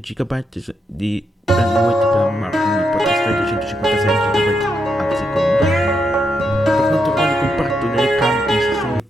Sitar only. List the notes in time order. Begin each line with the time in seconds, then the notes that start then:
1.48 F4
1.75 C#5
2.02 C#5
2.53 D#4
3.00 G#4
3.06 F4
3.84 G#4
4.08 A#4
4.34 G#4
4.60 D#4
4.86 C#5
5.11 C#5
5.36 C#5
5.62 F4
6.41 C#5
6.66 D#4
6.93 C#5
7.17 F4
7.70 C#5
7.98 G#4
8.22 A#4
8.48 G#4
8.74 D#4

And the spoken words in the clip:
GB di bandwidth per la memoria, quindi può trasferire 256 GB al secondo. Per quanto riguarda il comparto delle camere, quindi sensori,